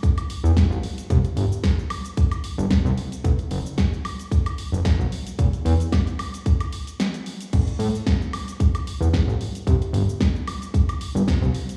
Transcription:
0.03 kick loud
0.03 closed hi-hat medium
0.03 shaker medium
0.18 closed hi-hat medium
0.18 high woodblock medium
0.18 shaker soft
0.30 open hi-hat loud
0.44 0.52 E2 medium
0.44 shaker medium
0.57 kick loud
0.57 snare loud
0.57 closed hi-hat medium
0.57 shaker medium
0.70 0.78 A1 loud
0.70 shaker soft
0.83 open hi-hat medium
0.98 closed hi-hat soft
0.98 shaker medium
1.10 1.19 C2 loud
1.10 kick loud
1.10 closed hi-hat medium
1.10 shaker medium
1.25 closed hi-hat soft
1.25 shaker soft
1.36 1.46 G1 loud
1.36 open hi-hat loud
1.52 shaker medium
1.64 kick loud
1.64 snare loud
1.64 closed hi-hat medium
1.64 shaker medium
1.79 shaker soft
1.90 open hi-hat medium
1.90 high woodblock medium
2.05 closed hi-hat soft
2.05 shaker medium
2.17 kick loud
2.17 closed hi-hat medium
2.17 shaker medium
2.31 closed hi-hat medium
2.31 high woodblock medium
2.31 shaker soft
2.44 open hi-hat loud
2.58 2.66 G1 medium
2.58 shaker medium
2.71 kick loud
2.71 snare loud
2.71 closed hi-hat medium
2.71 shaker medium
2.85 2.93 C2 loud
2.85 shaker soft
2.98 open hi-hat medium
3.12 closed hi-hat medium
3.12 shaker medium
3.24 3.33 B1 loud
3.24 kick loud
3.24 closed hi-hat medium
3.24 shaker medium
3.39 closed hi-hat soft
3.39 shaker soft
3.51 3.60 F#1 loud
3.51 open hi-hat loud
3.66 shaker medium
3.78 kick loud
3.78 snare loud
3.78 closed hi-hat medium
3.78 shaker medium
3.93 shaker soft
4.05 open hi-hat medium
4.05 high woodblock medium
4.19 closed hi-hat soft
4.19 shaker medium
4.31 kick loud
4.31 closed hi-hat medium
4.31 shaker medium
4.46 closed hi-hat medium
4.46 high woodblock medium
4.46 shaker soft
4.58 open hi-hat loud
4.72 4.80 F#1 medium
4.72 shaker medium
4.85 kick loud
4.85 snare loud
4.85 closed hi-hat medium
4.85 shaker medium
4.99 5.07 B1 loud
4.99 shaker soft
5.12 open hi-hat medium
5.27 closed hi-hat medium
5.27 shaker medium
5.39 5.48 E1 loud
5.39 kick loud
5.39 closed hi-hat medium
5.39 shaker medium
5.53 closed hi-hat soft
5.53 shaker soft
5.65 5.74 E2 loud
5.65 open hi-hat loud
5.80 closed hi-hat soft
5.80 shaker medium
5.92 kick loud
5.92 snare loud
5.92 closed hi-hat medium
5.92 high woodblock medium
5.92 shaker medium
6.07 closed hi-hat soft
6.07 shaker soft
6.19 open hi-hat medium
6.19 high woodblock medium
6.34 closed hi-hat soft
6.34 shaker medium
6.46 kick loud
6.46 closed hi-hat medium
6.46 shaker medium
6.61 closed hi-hat medium
6.61 high woodblock medium
6.61 shaker soft
6.73 open hi-hat loud
6.87 closed hi-hat soft
6.87 shaker medium
7.00 snare loud
7.00 closed hi-hat medium
7.00 shaker medium
7.14 closed hi-hat soft
7.14 shaker soft
7.26 open hi-hat medium
7.41 closed hi-hat medium
7.41 shaker medium
7.53 7.62 A1 loud
7.53 kick loud
7.53 closed hi-hat medium
7.53 crash medium
7.53 shaker medium
7.68 closed hi-hat soft
7.68 shaker soft
7.79 7.88 A2 loud
7.79 open hi-hat loud
7.95 shaker medium
8.07 kick loud
8.07 snare loud
8.07 closed hi-hat medium
8.07 shaker medium
8.22 shaker soft
8.33 open hi-hat medium
8.33 high woodblock medium
8.48 closed hi-hat soft
8.48 shaker medium
8.60 kick loud
8.60 closed hi-hat medium
8.60 shaker medium
8.75 closed hi-hat medium
8.75 high woodblock medium
8.75 shaker soft
8.87 open hi-hat loud
9.01 9.09 E2 medium
9.01 shaker medium
9.13 kick loud
9.13 snare loud
9.13 closed hi-hat medium
9.13 shaker medium
9.27 9.35 A1 loud
9.27 shaker soft
9.41 open hi-hat medium
9.55 closed hi-hat medium
9.55 shaker medium
9.67 9.76 C2 loud
9.67 kick loud
9.67 closed hi-hat medium
9.67 shaker medium
9.82 closed hi-hat soft
9.82 shaker soft
9.93 10.03 G1 loud
9.93 open hi-hat loud
10.09 shaker medium
10.21 kick loud
10.21 snare loud
10.21 closed hi-hat medium
10.21 shaker soft
10.36 shaker soft
10.47 open hi-hat loud
10.47 high woodblock medium
10.62 closed hi-hat soft
10.62 shaker medium
10.74 kick loud
10.74 closed hi-hat medium
10.74 shaker medium
10.89 closed hi-hat medium
10.89 high woodblock medium
10.89 shaker soft
11.01 open hi-hat loud
11.15 11.23 G1 medium
11.15 shaker medium
11.28 kick loud
11.28 snare loud
11.28 closed hi-hat medium
11.28 shaker medium
11.42 11.50 C2 loud
11.42 shaker soft
11.55 open hi-hat loud
11.69 closed hi-hat medium
11.69 shaker medium

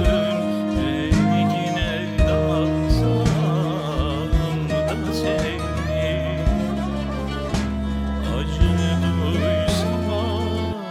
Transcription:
0.00 0.77 G#3 medium
0.04 2.14 G#2 medium
0.04 0.73 G#2 medium
0.04 1.11 D#5 medium
0.04 kick medium
0.04 closed hi-hat medium
0.42 1.48 D#4 medium
0.42 closed hi-hat soft
0.74 1.09 D#2 medium
0.74 1.48 C4 medium
0.74 closed hi-hat soft
1.11 1.45 G#2 loud
1.11 2.19 D#3 medium
1.11 1.84 F5 medium
1.11 snare medium
1.11 closed hi-hat medium
1.48 1.66 C4 medium
1.48 closed hi-hat soft
1.66 2.19 D#4 soft
1.81 2.16 G#2 medium
1.81 2.15 D#5 medium
1.81 closed hi-hat soft
2.18 4.31 D#2 medium
2.18 2.87 D#2 medium
2.18 3.25 D#3 medium
2.18 2.89 A#3 medium
2.18 2.54 D#4 medium
2.18 3.93 D#5 medium
2.18 kick medium
2.18 closed hi-hat medium
2.23 4.30 F#4 medium
2.55 3.62 D#4 medium
2.55 closed hi-hat soft
2.89 3.24 A#1 medium
2.89 4.29 A#3 soft
2.89 kick medium
2.89 closed hi-hat soft
3.25 3.59 D#3 medium
3.25 6.47 D#3 medium
3.25 snare medium
3.25 closed hi-hat medium
3.62 4.29 D#4 medium
3.62 closed hi-hat soft
3.97 4.31 D#2 medium
3.97 closed hi-hat soft
4.33 5.36 D#2 medium
4.33 5.39 D#2 medium
4.33 6.43 F#4 medium
4.33 kick medium
4.33 closed hi-hat medium
4.68 6.44 D#4 medium
4.68 4.88 D#5 medium
4.68 closed hi-hat soft
4.88 5.05 F#5 medium
5.04 6.43 A#3 soft
5.04 5.22 D#5 medium
5.04 closed hi-hat medium
5.24 5.40 D#5 medium
5.38 6.42 D#2 medium
5.38 5.75 G#2 medium
5.38 5.59 F#5 medium
5.38 snare medium
5.38 closed hi-hat medium
5.59 5.76 D#5 medium
5.75 6.10 A#2 medium
5.75 7.15 D#5 medium
5.75 closed hi-hat soft
6.10 6.45 C3 medium
6.10 closed hi-hat soft
6.46 7.50 C#2 medium
6.46 7.54 C#3 medium
6.46 8.59 F4 medium
6.46 kick medium
6.46 closed hi-hat medium
6.82 closed hi-hat soft
7.18 9.32 G#3 soft
7.18 closed hi-hat soft
7.53 8.57 C#2 medium
7.53 7.89 C3 medium
7.53 snare medium
7.53 closed hi-hat medium
7.89 8.26 C#3 medium
7.89 closed hi-hat soft
8.25 8.61 D#3 medium
8.25 closed hi-hat soft
8.60 10.72 F2 medium
8.60 9.65 F2 medium
8.60 8.77 F4 medium
8.60 kick medium
8.60 closed hi-hat medium
8.77 9.67 G#4 medium
8.96 10.39 C4 medium
8.96 closed hi-hat soft
9.32 10.03 G#3 medium
9.32 10.73 D#5 medium
9.32 closed hi-hat medium
9.67 10.72 F2 medium
9.67 10.72 F3 medium
9.67 10.72 G#4 medium
9.67 snare medium
9.67 closed hi-hat medium
10.04 10.73 G#3 medium
10.04 closed hi-hat soft
10.40 10.73 C4 medium
10.40 closed hi-hat medium

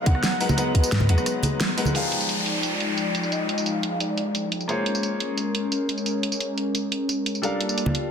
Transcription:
0.00 1.92 F#3 medium
0.00 0.40 G#3 medium
0.00 1.92 B3 medium
0.00 0.40 D#4 medium
0.00 0.41 A#4 medium
0.00 0.41 B4 medium
0.00 0.41 F#5 loud
0.00 1.92 A#5 medium
0.06 0.59 F#5 loud
0.06 kick loud
0.06 closed hi-hat loud
0.06 high conga medium
0.15 cross-stick medium
0.23 snare loud
0.23 closed hi-hat medium
0.23 tambourine medium
0.40 0.55 G#3 medium
0.40 0.55 D#4 medium
0.40 0.56 A#4 medium
0.40 0.56 B4 medium
0.40 0.56 F#5 medium
0.40 open hi-hat medium
0.40 tambourine soft
0.49 tambourine soft
0.49 high conga medium
0.56 1.06 G#3 medium
0.56 1.07 D#4 medium
0.56 1.78 B4 loud
0.56 1.07 B4 medium
0.56 1.08 F#5 medium
0.56 1.07 A#5 medium
0.56 closed hi-hat medium
0.56 tambourine medium
0.75 kick medium
0.75 closed hi-hat loud
0.83 tambourine medium
0.92 1.10 G#2 medium
0.92 snare loud
0.92 closed hi-hat medium
0.92 tambourine medium
1.00 high conga loud
1.08 1.17 D#2 loud
1.08 1.41 G#3 medium
1.08 1.41 D#4 medium
1.08 1.41 B4 medium
1.08 1.42 F#5 medium
1.08 1.41 A#5 medium
1.08 closed hi-hat loud
1.18 cross-stick soft
1.18 tambourine soft
1.26 cross-stick medium
1.26 closed hi-hat medium
1.26 tambourine medium
1.43 closed hi-hat loud
1.43 tambourine soft
1.43 high conga medium
1.60 snare loud
1.60 closed hi-hat medium
1.60 tambourine medium
1.69 cross-stick soft
1.77 1.92 G#3 medium
1.77 1.92 D#4 medium
1.77 1.93 A#4 medium
1.77 1.93 B4 medium
1.77 1.93 F#5 medium
1.77 open hi-hat medium
1.77 tambourine soft
1.85 tambourine soft
1.85 high conga medium
1.93 4.66 F3 medium
1.93 7.39 G#3 medium
1.93 4.67 D#4 medium
1.93 4.66 D#4 medium
1.93 4.67 G4 medium
1.93 4.67 G#4 medium
1.93 3.33 D5 loud
1.93 4.68 F5 medium
1.93 4.66 G5 medium
1.93 closed hi-hat medium
1.93 tambourine soft
1.93 downlifter medium
2.12 closed hi-hat medium
2.21 tambourine medium
2.29 closed hi-hat medium
2.29 tambourine soft
2.46 closed hi-hat medium
2.63 closed hi-hat medium
2.63 tambourine soft
2.80 closed hi-hat medium
2.98 closed hi-hat medium
2.98 tambourine soft
3.15 closed hi-hat medium
3.15 tambourine soft
3.23 tambourine soft
3.32 3.68 D#5 loud
3.32 closed hi-hat medium
3.32 tambourine soft
3.49 closed hi-hat medium
3.58 tambourine medium
3.66 4.02 F5 loud
3.66 closed hi-hat medium
3.66 tambourine soft
3.83 closed hi-hat medium
4.00 4.52 D5 medium
4.00 closed hi-hat medium
4.00 tambourine soft
4.18 closed hi-hat medium
4.35 closed hi-hat medium
4.35 tambourine soft
4.52 closed hi-hat medium
4.52 tambourine soft
4.61 tambourine soft
4.68 7.41 A#3 medium
4.68 7.41 C#4 medium
4.68 7.41 F4 medium
4.68 7.41 G#4 medium
4.68 7.41 A#4 medium
4.68 7.42 C5 medium
4.68 7.42 C#5 medium
4.68 closed hi-hat medium
4.68 tambourine soft
4.86 closed hi-hat medium
4.95 tambourine medium
5.03 closed hi-hat medium
5.03 tambourine soft
5.20 closed hi-hat medium
5.38 closed hi-hat medium
5.38 tambourine soft
5.55 closed hi-hat medium
5.72 closed hi-hat medium
5.72 tambourine soft
5.89 closed hi-hat medium
5.89 tambourine soft
5.98 tambourine soft
6.06 closed hi-hat medium
6.06 tambourine soft
6.23 closed hi-hat medium
6.32 tambourine medium
6.40 closed hi-hat medium
6.40 tambourine soft
6.58 closed hi-hat medium
6.75 closed hi-hat medium
6.75 tambourine soft
6.92 closed hi-hat medium
7.09 closed hi-hat medium
7.09 tambourine soft
7.26 closed hi-hat medium
7.26 tambourine soft
7.35 tambourine soft
7.42 8.11 G3 medium
7.42 8.11 A#3 medium
7.42 8.11 D4 medium
7.42 8.11 F4 medium
7.42 8.11 A4 medium
7.42 8.11 A#4 medium
7.42 8.08 D5 loud
7.42 8.11 F5 medium
7.42 8.11 A5 medium
7.42 closed hi-hat medium
7.42 tambourine soft
7.61 closed hi-hat medium
7.69 tambourine medium
7.78 closed hi-hat medium
7.78 tambourine soft
7.86 high conga medium
7.95 closed hi-hat medium

